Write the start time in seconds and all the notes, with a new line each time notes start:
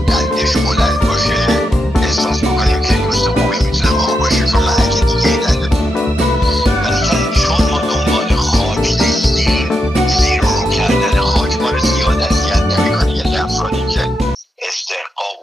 0.07 D2 A3 D4 F#4 A4 C5 C6, kick, snare, closed hi-hat, tambourine, muted conga
0.30 A3 D4 F#4 A4, snare, closed hi-hat, muted conga
0.42 D2
0.55 C2 A3 D4 F#4 A4 D5, snare, closed hi-hat, tambourine, high conga
0.77 D2 F#3 A3 D4 F#4 A4 B4 D5, kick, closed hi-hat, low conga
0.90 closed hi-hat
1.00 G1 G3 A#3 D4 G4 A#4 A#5, kick, snare, closed hi-hat, tambourine, muted conga
1.25 A1 A#3 D4 G4 A#4, closed hi-hat, muted conga, low conga
1.36 A#1
1.48 D2 A#3 D4 G4 A4 A#4 D5, snare, closed hi-hat, tambourine, high conga
1.71 C2 A#3 D4 G4 C5, kick, closed hi-hat, high conga
1.84 C#2, high conga
1.95 D2 A3 D4 F#4 A4 D5 D6, kick, snare, closed hi-hat, tambourine, muted conga
2.18 A3 D4 F#4 A4, closed hi-hat, muted conga
2.30 D2
2.41 C2 A3 D4 F#4 A4 D5, snare, closed hi-hat, tambourine, high conga
2.46 F#4
2.65 D2 F#3 A3 D4 F#4 A4, kick, closed hi-hat
2.88 G1 G3 B3 D4 G4 A4 B4 B5, kick, snare, closed hi-hat, tambourine
3.13 G1 B3 D4 G4 B4, closed hi-hat, muted conga, low conga
3.25 A1
3.35 B1 B3 D4 G4 B4 D5, snare, closed hi-hat, tambourine, high conga
3.59 C2 B3 D4 G4 B4, kick, closed hi-hat, high conga
3.72 C#2, high conga
3.82 D2 A3 D4 F#4 A4 C5 E5 E6, kick, snare, closed hi-hat, tambourine, muted conga
4.07 A3 D4 F#4 A4, closed hi-hat, muted conga
4.19 D2
4.30 C2 A3 D4 F#4 A4 B4 D5, snare, closed hi-hat, tambourine, high conga
4.54 D2 A3 D4 F#4 A#4 C5 D5, kick, closed hi-hat, low conga
4.66 closed hi-hat
4.76 G1 A#3 D4 G4 A#4 D5 D6, kick, snare, closed hi-hat, tambourine
5.01 A1 A#3 D4 G4 A#4, kick, closed hi-hat, muted conga, low conga
5.13 A#1
5.24 D2 A#3 D4 G4 A4 A#4 D5, snare, closed hi-hat, tambourine, high conga
5.38 closed hi-hat
5.48 C2 A#3 D4 G4 C5, kick, closed hi-hat, high conga
5.60 C#2, high conga
5.71 D2 A3 D4 F#4 A4 E5 E6, kick, snare, closed hi-hat, tambourine, muted conga
5.94 A3 D4 F#4 B4, closed hi-hat, muted conga
6.07 D2
6.18 C2 A3 D4 F#4 A4 B4 D5, snare, closed hi-hat, tambourine, high conga
6.41 D2 A3 D4 F#4 A4 D5, kick, closed hi-hat
6.54 closed hi-hat
6.64 G1 B3 D4 G4 B4 D5 F#5 D6, kick, snare, closed hi-hat, tambourine, muted conga
6.89 G1 B3 D4 G4 D5, closed hi-hat, muted conga, low conga
7.01 A1 E5
7.11 B1 B3 D4 G4 B4 D5, snare, closed hi-hat, tambourine, high conga
7.24 closed hi-hat
7.34 C2 B3 D4 G4 B4 D5, kick, closed hi-hat, high conga
7.47 C#2, high conga
7.58 D2 A3 D4 F#4 A4 F#5 F#6, kick, snare, closed hi-hat, tambourine, muted conga
7.82 A3 D4 F#4 C5, snare, closed hi-hat, muted conga
7.94 D2
8.05 A3 D4 F#4 A4 B4 D5, snare, closed hi-hat, tambourine, high conga
8.30 C2 A3 D4 F#4 B4 D5, kick, closed hi-hat, low conga
8.41 D2, closed hi-hat
8.53 G1 A#3 D4 G4 A#4 D5 E5 E6, kick, snare, closed hi-hat, tambourine
8.76 A1 A#3 D4 G4 A4, closed hi-hat, muted conga, low conga
8.89 A#1
8.99 D2 A#3 D4 G4 A#4 D5, snare, closed hi-hat, tambourine, high conga
9.23 C2 A#3 D4 G4 A4, kick, closed hi-hat, high conga
9.36 C#2, high conga
9.46 D2 A3 D4 F#4 A4 D5 D6, kick, snare, closed hi-hat, tambourine, muted conga
9.70 A3 D4 F#4 A4, snare, closed hi-hat, muted conga
9.83 D2
9.94 C2 A3 D4 F#4 A4 B4 D5, snare, closed hi-hat, tambourine, high conga
10.18 D2 A3 D4 F#4 A4 D5, kick, closed hi-hat
10.41 G1 B3 D4 G4 A4 B4 D5 E5 E6, kick, snare, closed hi-hat, tambourine, muted conga
10.65 G1 B3 D4 G4 B4, closed hi-hat, muted conga, low conga
10.77 A1
10.88 B1 B3 D4 G4 B4 D5, snare, closed hi-hat, tambourine, high conga
10.92 B4
11.01 closed hi-hat
11.12 C2 B3 D4 G4 D5, kick, closed hi-hat, high conga
11.25 C#2, high conga
11.35 D2 A3 D4 F#4 A4 D5 D6, kick, snare, closed hi-hat, tambourine, muted conga
11.60 A3 D4 F#4 B4, closed hi-hat, muted conga
11.71 D2 C5
11.83 C2 A3 D4 F#4 A4 D5, snare, closed hi-hat, tambourine, high conga
12.06 D2 A3 D4 F#4 A4 D5, kick, closed hi-hat, low conga
12.30 D2 A3 D4 F#4 A4 D5 F#5 F#6, kick, snare, closed hi-hat, tambourine, muted conga
12.54 E2 A3 D4 F#4 A4, kick, closed hi-hat, muted conga, low conga
12.65 F#2
12.77 A3 D4 F#4 A4 D5, snare, closed hi-hat, tambourine, high conga
12.89 A2, closed hi-hat
13.00 C#2 A3 D4 F#4 A4, kick, closed hi-hat, high conga
13.15 high conga
13.24 D2 A3 D4 F#4, kick, snare, closed hi-hat, muted conga
13.47 A1 A3 D4 A4, snare, closed hi-hat, muted conga
13.61 A4
13.71 C2 A3 D4 F#4 A4 D5, snare, closed hi-hat, high conga
13.95 B1 A3 D4 F#4 A4, kick, closed hi-hat
14.20 C2 A3 D4 F#4 B4, kick, snare, closed hi-hat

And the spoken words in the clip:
قدش بلند باشه احساس بکنیم که این دوست خوبی می‌تونه با باشه چون محک دیگه ای نداریم. ولی چون ما دنبال خاک نیستیم زیر رو کردن خاک ما رو زیاد اذیت نمی‌کنه. یعنی افرادی که استحقاق